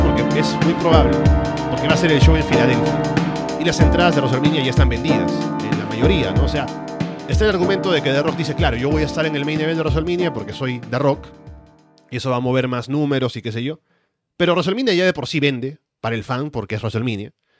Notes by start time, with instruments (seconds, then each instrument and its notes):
Already playing: string section D2 D3 F4 C5, upright piano D#3 F3 A3
0.00 upright piano F3 C4 D4
0.18 closed hi-hat
0.31 closed hi-hat
0.49 closed hi-hat
0.62 snare, closed hi-hat
0.80 closed hi-hat
0.91 upright piano C2 D#3 G3 A#3 D4, string section C2 C3 D#3 A#4, kick, closed hi-hat
1.13 closed hi-hat
1.25 kick, closed hi-hat
1.45 closed hi-hat
1.57 closed hi-hat
1.77 closed hi-hat
1.90 snare, closed hi-hat
2.09 closed hi-hat
2.22 kick, closed hi-hat
2.41 closed hi-hat
2.51 upright piano C2 D#3 G3 A#3 D4, closed hi-hat
2.73 closed hi-hat
2.86 closed hi-hat
3.04 closed hi-hat
3.17 snare, closed hi-hat
3.36 closed hi-hat
3.49 closed hi-hat
3.68 closed hi-hat
3.79 upright piano F3 A3 C4 D4, kick, closed hi-hat
4.00 closed hi-hat
4.12 closed hi-hat
4.33 closed hi-hat
4.45 snare, closed hi-hat
4.64 closed hi-hat
4.77 kick, closed hi-hat
4.96 closed hi-hat
5.07 upright piano D#3 A3 C4 D4, closed hi-hat
5.14 upright piano F3
5.28 closed hi-hat
5.41 closed hi-hat
5.60 closed hi-hat
5.72 snare, closed hi-hat
5.91 closed hi-hat
6.02 upright piano C2 D#3 G3 A#3 D4, kick, closed hi-hat
6.23 closed hi-hat
6.36 kick, closed hi-hat
6.56 closed hi-hat
6.68 closed hi-hat
6.88 closed hi-hat
7.00 snare, closed hi-hat
7.19 closed hi-hat
7.32 kick, closed hi-hat
7.52 closed hi-hat
7.62 upright piano C2 D#3 G3 A#3 D4, closed hi-hat
7.84 closed hi-hat
7.97 closed hi-hat
8.15 closed hi-hat
8.28 snare, closed hi-hat
8.46 closed hi-hat
8.59 kick, closed hi-hat
8.79 closed hi-hat
8.89 upright piano F3 A3 C4 D4, kick, closed hi-hat
9.11 closed hi-hat
9.23 closed hi-hat
9.43 closed hi-hat
9.55 snare, closed hi-hat
9.75 closed hi-hat
9.87 kick, closed hi-hat
10.07 closed hi-hat
10.17 upright piano D#3 A3 C4 D4, closed hi-hat
10.24 upright piano F3
10.39 closed hi-hat
10.52 closed hi-hat
10.70 closed hi-hat
10.83 snare, closed hi-hat
11.02 closed hi-hat
11.13 upright piano C2 D#3 G3 A#3 D4, kick, closed hi-hat
11.34 closed hi-hat
11.47 kick, closed hi-hat
11.66 closed hi-hat
11.79 closed hi-hat
11.99 closed hi-hat
12.11 snare, closed hi-hat
12.30 closed hi-hat
12.43 kick, closed hi-hat
12.62 closed hi-hat
12.72 upright piano C2 D#3 G3 A#3 D4, closed hi-hat
12.94 closed hi-hat
13.07 closed hi-hat
13.26 closed hi-hat
13.38 snare, closed hi-hat
13.57 closed hi-hat
13.70 snare, closed hi-hat
13.89 snare, closed hi-hat